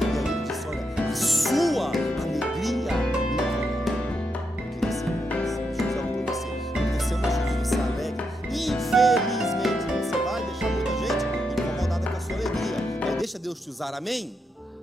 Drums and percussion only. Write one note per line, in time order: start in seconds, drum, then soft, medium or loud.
0.01 high bongo medium
0.01 high conga medium
0.26 high bongo soft
0.26 high conga soft
0.50 high bongo medium
0.50 high conga soft
0.73 high bongo soft
0.73 high conga soft
0.73 claves medium
0.98 high bongo soft
0.98 low bongo medium
0.98 high conga medium
1.22 high conga medium
1.45 high bongo medium
1.45 high conga soft
1.45 claves medium
1.69 high bongo soft
1.69 high conga soft
1.93 high bongo medium
1.93 high conga medium
1.93 claves medium
2.18 high bongo soft
2.18 high conga soft
2.42 high bongo medium
2.42 high conga soft
2.67 high bongo soft
2.67 high conga soft
2.89 high bongo soft
2.89 low bongo medium
2.89 high conga medium
2.89 claves medium
3.39 high bongo medium
3.39 high conga soft
3.63 high bongo soft
3.63 high conga soft
3.63 claves medium
3.87 high bongo medium
3.87 high conga medium
4.11 high bongo soft
4.11 high conga soft
4.35 high bongo medium
4.35 high conga soft
4.58 high bongo soft
4.58 high conga soft
4.58 claves medium
4.82 high bongo soft
4.82 low bongo medium
4.82 high conga medium
5.07 low conga medium
5.31 high bongo medium
5.31 high conga soft
5.31 claves medium
5.55 high bongo soft
5.55 high conga soft
5.79 high bongo medium
5.79 high conga medium
5.79 claves medium
6.04 high bongo soft
6.04 high conga soft
6.28 high bongo medium
6.28 high conga soft
6.52 high bongo soft
6.52 high conga soft
6.75 high bongo soft
6.75 low bongo medium
6.75 high conga medium
6.75 claves medium
7.24 high bongo medium
7.24 high conga soft
7.47 high bongo soft
7.47 high conga soft
7.47 claves medium
7.71 high bongo medium
7.71 high conga loud
7.96 high bongo soft
7.96 high conga soft
8.19 high bongo medium
8.19 high conga soft
8.44 high bongo soft
8.44 high conga soft
8.44 claves medium
8.68 high bongo soft
8.68 low bongo medium
8.68 high conga medium
8.93 high conga medium
9.17 high bongo medium
9.17 high conga soft
9.17 claves medium
9.41 high bongo soft
9.41 high conga soft
9.65 high bongo medium
9.65 high conga medium
9.65 claves medium
9.89 high bongo soft
9.89 high conga soft
10.13 high bongo medium
10.13 high conga soft
10.37 high bongo soft
10.37 high conga soft
10.61 high bongo soft
10.61 low bongo medium
10.61 high conga medium
10.61 claves medium
10.86 high conga medium
11.10 high bongo medium
11.10 high conga soft
11.34 high bongo soft
11.34 high conga soft
11.34 claves medium
11.58 high bongo medium
11.58 high conga medium
11.82 high bongo soft
11.82 high conga soft
12.06 high bongo medium
12.06 high conga soft
12.30 high bongo medium
12.30 high conga soft
12.30 claves medium
12.46 high bongo loud
12.54 high conga medium
12.62 low bongo medium
12.78 low bongo medium
12.78 high conga medium
13.02 high bongo medium
13.02 high conga soft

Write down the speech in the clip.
E aí ele disse: Olha, a sua alegria me incomoda queria ser igual a você. Deixa eu dizer algo para você. Quando você ama Jesus, você é alegre. Infelizmente, você vai deixar muita gente incomodada com a sua alegria. Mas deixa Deus te usar, amém?